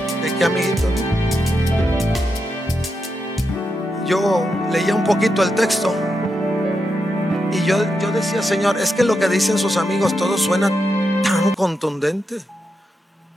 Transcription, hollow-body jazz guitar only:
0.00 0.72 G3 medium
0.00 0.73 C4 medium
0.00 0.74 E4 medium
0.00 0.76 A4 medium
0.73 1.75 G3 medium
0.73 1.76 C4 medium
0.78 1.78 E4 medium
0.78 1.79 A4 loud
1.79 2.01 G3 loud
1.79 2.01 C4 medium
1.79 2.02 E4 medium
1.79 2.03 B4 loud
3.49 4.51 G3 medium
3.49 4.52 D4 medium
3.53 4.53 E4 medium
3.53 4.54 F#4 medium
3.53 4.55 A4 medium
4.53 6.23 G3 medium
4.53 6.24 D4 medium
4.53 6.25 E4 medium
4.59 6.26 F#4 medium
4.59 6.27 A4 medium
6.25 7.27 G3 medium
6.25 7.28 D4 medium
6.29 7.29 E4 medium
6.29 7.30 F#4 medium
6.33 7.31 A4 medium
7.30 7.52 G3 medium
7.30 7.53 D4 medium
7.30 7.53 E4 medium
7.30 7.54 F#4 medium
7.34 7.54 B4 medium
9.01 10.03 G3 medium
9.01 10.04 C4 medium
9.06 10.05 D4 medium
9.06 10.07 A4 medium
10.04 11.54 G3 medium
10.04 11.54 C4 medium
10.10 11.54 D4 medium
10.10 11.54 A4 medium

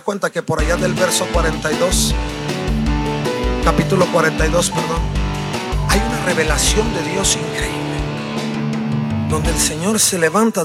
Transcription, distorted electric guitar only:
0.59 0.77 D3 medium
0.59 0.77 A3 medium
0.59 0.78 D4 loud
0.78 0.93 D3 medium
0.78 0.93 A3 medium
0.97 1.34 A3 medium
0.97 1.35 E4 loud
0.97 1.35 A4 loud
1.35 1.53 D3 medium
1.35 1.54 A3 loud
1.35 1.54 D4 loud
1.54 muted distorted electric guitar stroke medium
1.72 1.91 B3 medium
1.72 1.91 F#4 loud
1.72 1.92 B4 loud
1.92 2.07 D3 medium
1.92 2.07 A3 medium
2.11 2.48 D3 medium
2.11 2.48 A3 medium
2.11 2.49 D4 medium
2.48 2.67 F#3 loud
2.48 2.67 C#4 loud
2.48 2.68 F#4 loud
2.68 2.83 D3 medium
2.68 2.83 A3 medium
2.86 3.24 D3 loud
2.86 3.24 A3 medium
2.86 3.25 D4 loud
3.24 3.62 B3 loud
3.24 3.63 F#4 loud
3.24 3.63 B4 loud
3.62 3.80 G2 medium
3.62 3.81 D3 medium
3.62 3.81 G3 loud
3.81 3.97 G2 medium
3.81 3.97 D3 medium
4.00 4.38 D3 loud
4.00 4.39 A3 loud
4.00 4.39 D4 loud
4.37 4.55 G2 medium
4.37 4.58 D3 loud
4.37 4.58 G3 loud
4.57 muted distorted electric guitar stroke medium
4.75 4.95 E3 medium
4.75 4.95 B3 medium
4.75 4.96 E4 loud
4.95 5.11 G2 medium
4.95 5.12 D3 medium
5.14 5.53 G2 medium
5.14 5.51 D3 loud
5.14 5.52 G3 loud
5.52 5.71 B2 medium
5.52 5.72 F#3 loud
5.52 5.72 B3 loud
5.72 5.88 G2 medium
5.72 5.88 D3 medium
5.91 6.28 D3 medium
5.91 6.28 A3 medium
5.91 6.29 D4 loud
6.28 6.64 C3 medium
6.28 6.66 G3 loud
6.28 6.67 C4 loud
6.64 9.43 D3 medium
6.64 9.46 A3 loud
6.69 9.47 D4 loud
9.43 9.61 D3 loud
9.43 9.62 A3 loud
9.43 9.63 D4 loud

